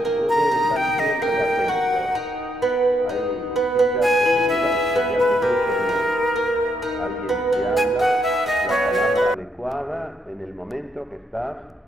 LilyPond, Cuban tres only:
\new Staff \with { instrumentName = "Cuban tres" } { \time 4/4 \key gis \minor \tempo 4 = 128 ais4 dis'4 g'8 ais4 fis'8~ | fis'8 dis'4 b4 dis'4 b8 | b4 e'4 gis'8 b4 g'8~ | g'8 dis'4 ais4 dis'4 b8 |
b4 dis'4 gis'8 b4 fis'8 | }